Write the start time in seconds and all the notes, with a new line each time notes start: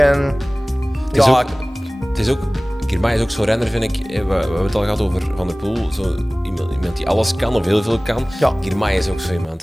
Already playing: C2 G4
0.02 cabasa
0.14 F4 G4, closed hi-hat, mid tom, cabasa
0.29 G1, cabasa
0.41 G4, kick, snare, cabasa
0.56 C4, cabasa
0.68 C2, closed hi-hat, cabasa
0.82 C4, mid tom, cabasa
0.95 D4 D#4, kick, cabasa
1.09 cabasa
1.21 C4 D#4, closed hi-hat, cabasa
1.36 cabasa
1.48 kick, snare, cabasa
1.62 C4, cabasa
1.75 C4, closed hi-hat, mid tom, cabasa
1.89 G3, cabasa
2.02 C2 C4 A#4, kick, cabasa
2.16 cabasa
2.27 G4 G#4, closed hi-hat, mid tom, cabasa
2.42 G1, cabasa
2.53 A#4, kick, snare, cabasa
2.70 C4, cabasa
2.82 C2, closed hi-hat, cabasa
2.97 C4, mid tom, cabasa
3.06 D4 G4, kick, cabasa
3.24 cabasa
3.29 G#4
3.33 C4 G4, closed hi-hat, cabasa
3.50 cabasa
3.63 kick, snare, cabasa
3.77 C4, cabasa
3.89 G1 C4, closed hi-hat, cabasa
4.04 G3, cabasa
4.16 C2 C4 G4, kick, cabasa
4.30 cabasa
4.43 F4 G4, closed hi-hat, mid tom, cabasa
4.57 G1, cabasa
4.70 kick, snare, cabasa
4.84 C4, cabasa
4.96 C2, closed hi-hat, cabasa
5.10 C4, mid tom, cabasa
5.22 D4 G4, kick, cabasa
5.37 cabasa
5.50 G4, closed hi-hat, cabasa
5.64 G4, cabasa
5.77 C2, kick, snare, cabasa
5.91 C4, cabasa
6.04 A#1 F4, closed hi-hat, mid tom, cabasa
6.18 A#1 C4, cabasa
6.31 F2 F3 C4 F4 G5, kick, cabasa
6.45 cabasa
6.57 G4, closed hi-hat, mid tom, cabasa
6.71 C2, cabasa
6.84 G4, kick, snare, cabasa
6.98 C4, cabasa
7.10 F2, closed hi-hat, cabasa
7.25 C4, mid tom, cabasa
7.37 D4 G#4, kick, cabasa
7.52 cabasa
7.64 C4, closed hi-hat, cabasa
7.79 cabasa
7.91 C4, kick, snare, cabasa
8.06 C4, cabasa
8.18 F1 C4, closed hi-hat, cabasa
8.32 G3, cabasa
8.45 F2 C4 G4, kick, cabasa
8.59 cabasa
8.71 F4 G4, closed hi-hat, mid tom, cabasa
8.86 C2, cabasa
8.98 G4, kick, snare, cabasa
9.13 C4, cabasa
9.25 F2, closed hi-hat, cabasa
9.39 C4, mid tom, cabasa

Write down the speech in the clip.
En, het, is ook, het is ook Girmay is ook zo'n renner, vind ik. We, we, hebben het al gehad over Van der Poel. Zo iemand, iemand die alles kan of heel veel kan. Ja. Girmay is ook zo iemand.